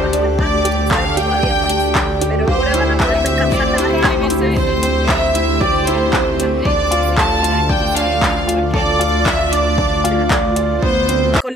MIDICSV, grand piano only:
0, 0, Header, 1, 2, 480
1, 0, Start_track
1, 0, Key_signature, -1, "minor"
1, 0, Tempo, 521739
1, 358, Time_signature, 4, 2, 24, 8
1, 10494, End_track
2, 0, Start_track
2, 0, Title_t, "Grand piano"
2, 0, Program_c, 0, 0
2, 0, Control_c, 0, 64, 127
2, 0, Note_on_c, 0, 62, 80
2, 0, Note_on_c, 0, 67, 78
2, 0, Note_on_c, 0, 69, 88
2, 101, Note_off_c, 0, 62, 0
2, 115, Note_on_c, 0, 62, 75
2, 344, Note_off_c, 0, 62, 0
2, 357, Note_on_c, 0, 62, 80
2, 586, Note_off_c, 0, 62, 0
2, 595, Note_off_c, 0, 67, 0
2, 595, Note_on_c, 0, 67, 69
2, 733, Note_off_c, 0, 67, 0
2, 835, Note_off_c, 0, 69, 0
2, 835, Note_on_c, 0, 69, 71
2, 1065, Note_off_c, 0, 69, 0
2, 1077, Note_on_c, 0, 67, 75
2, 1305, Note_off_c, 0, 67, 0
2, 1319, Note_on_c, 0, 62, 79
2, 1542, Note_off_c, 0, 62, 0
2, 1556, Note_on_c, 0, 62, 72
2, 1783, Note_off_c, 0, 62, 0
2, 1797, Note_on_c, 0, 62, 75
2, 2025, Note_off_c, 0, 62, 0
2, 2038, Note_on_c, 0, 67, 72
2, 2175, Note_off_c, 0, 67, 0
2, 2277, Note_on_c, 0, 67, 77
2, 2289, Control_c, 0, 64, 0
2, 2433, Control_c, 0, 64, 127
2, 2505, Note_off_c, 0, 67, 0
2, 2519, Note_on_c, 0, 64, 73
2, 2746, Note_off_c, 0, 64, 0
2, 2759, Note_on_c, 0, 60, 73
2, 2984, Note_off_c, 0, 60, 0
2, 2998, Note_on_c, 0, 60, 74
2, 3224, Note_off_c, 0, 60, 0
2, 3237, Note_on_c, 0, 60, 82
2, 3466, Note_off_c, 0, 60, 0
2, 3480, Note_on_c, 0, 64, 76
2, 3616, Note_off_c, 0, 64, 0
2, 3720, Note_on_c, 0, 67, 75
2, 3947, Note_off_c, 0, 67, 0
2, 3958, Note_on_c, 0, 64, 68
2, 4186, Note_off_c, 0, 64, 0
2, 4201, Note_on_c, 0, 60, 76
2, 4427, Note_off_c, 0, 60, 0
2, 4441, Note_on_c, 0, 60, 71
2, 4667, Note_off_c, 0, 60, 0
2, 4683, Note_on_c, 0, 60, 72
2, 4908, Note_off_c, 0, 60, 0
2, 4921, Note_on_c, 0, 64, 75
2, 5056, Note_off_c, 0, 64, 0
2, 5163, Note_on_c, 0, 67, 84
2, 5388, Note_off_c, 0, 67, 0
2, 5405, Note_on_c, 0, 64, 82
2, 5629, Note_off_c, 0, 64, 0
2, 5642, Note_on_c, 0, 60, 80
2, 5868, Note_off_c, 0, 60, 0
2, 5884, Note_on_c, 0, 60, 76
2, 6109, Note_off_c, 0, 60, 0
2, 6120, Note_on_c, 0, 62, 78
2, 6130, Control_c, 0, 64, 0
2, 6274, Control_c, 0, 64, 127
2, 6347, Note_off_c, 0, 62, 0
2, 6359, Note_on_c, 0, 65, 79
2, 6495, Note_off_c, 0, 65, 0
2, 6598, Note_on_c, 0, 69, 76
2, 6826, Note_off_c, 0, 69, 0
2, 6833, Note_on_c, 0, 65, 77
2, 7063, Note_off_c, 0, 65, 0
2, 7076, Note_on_c, 0, 62, 87
2, 7302, Note_off_c, 0, 62, 0
2, 7316, Note_on_c, 0, 62, 78
2, 7543, Note_off_c, 0, 62, 0
2, 7557, Note_on_c, 0, 62, 76
2, 7785, Note_off_c, 0, 62, 0
2, 7798, Note_on_c, 0, 65, 73
2, 7935, Note_off_c, 0, 65, 0
2, 8037, Note_on_c, 0, 69, 79
2, 8266, Note_off_c, 0, 69, 0
2, 8274, Note_on_c, 0, 65, 78
2, 8504, Note_off_c, 0, 65, 0
2, 8517, Note_on_c, 0, 62, 71
2, 8745, Note_off_c, 0, 62, 0
2, 8758, Note_on_c, 0, 62, 75
2, 8983, Note_off_c, 0, 62, 0
2, 8997, Note_on_c, 0, 62, 86
2, 9225, Note_off_c, 0, 62, 0
2, 9240, Note_on_c, 0, 65, 93
2, 9467, Note_off_c, 0, 65, 0
2, 9481, Note_on_c, 0, 74, 99
2, 9616, Note_off_c, 0, 74, 0
2, 9719, Note_on_c, 0, 65, 71
2, 9946, Note_off_c, 0, 65, 0
2, 9962, Note_on_c, 0, 59, 81
2, 9971, Control_c, 0, 64, 0
2, 10135, Control_c, 0, 64, 127
2, 10188, Note_off_c, 0, 59, 0
2, 10201, Note_on_c, 0, 60, 75
2, 10336, Note_off_c, 0, 60, 0
2, 10442, Note_on_c, 0, 64, 70
2, 10494, Note_off_c, 0, 64, 0
2, 10494, End_track
0, 0, End_of_file